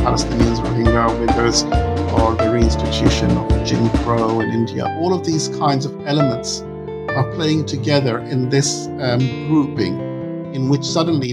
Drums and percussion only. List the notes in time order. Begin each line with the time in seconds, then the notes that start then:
0.19 snare, shaker
0.30 snare
0.40 kick, snare, clap, shaker
0.64 snare, shaker
0.85 kick, snare, shaker
1.07 snare, shaker
1.29 kick, snare, clap, shaker
1.52 snare, shaker
1.74 kick, snare, shaker
1.95 snare, shaker
2.07 snare
2.18 kick, snare, clap, shaker
2.40 snare, shaker
2.62 kick, snare, shaker
2.84 snare, shaker
3.06 kick, snare, clap, shaker
3.28 snare, shaker
3.49 kick, snare, shaker
3.73 snare
3.84 snare
3.94 kick, snare, clap, shaker
4.16 snare, shaker
4.28 snare